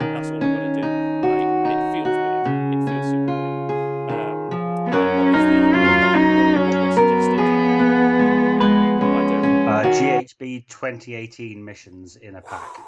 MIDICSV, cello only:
0, 0, Header, 1, 2, 480
1, 0, Start_track
1, 0, Key_signature, 6, "major"
1, 0, Tempo, 818554
1, 6, Time_signature, 3, 2, 24, 8
1, 5985, End_track
2, 0, Start_track
2, 0, Title_t, "Cello"
2, 0, Program_c, 0, 42
2, 2850, Note_on_c, 0, 59, 55
2, 2884, Note_on_c, 0, 61, 78
2, 2893, Note_off_c, 0, 59, 0
2, 3127, Note_on_c, 0, 63, 70
2, 3136, Note_off_c, 0, 61, 0
2, 3364, Note_on_c, 0, 65, 77
2, 3373, Note_off_c, 0, 63, 0
2, 3601, Note_on_c, 0, 63, 82
2, 3610, Note_off_c, 0, 65, 0
2, 3847, Note_on_c, 0, 61, 84
2, 3856, Note_off_c, 0, 63, 0
2, 4086, Note_on_c, 0, 59, 82
2, 4095, Note_off_c, 0, 61, 0
2, 5045, Note_off_c, 0, 59, 0
2, 5048, Note_on_c, 0, 56, 74
2, 5270, Note_off_c, 0, 56, 0
2, 5290, Note_on_c, 0, 61, 67
2, 5624, Note_off_c, 0, 61, 0
2, 5985, End_track
0, 0, End_of_file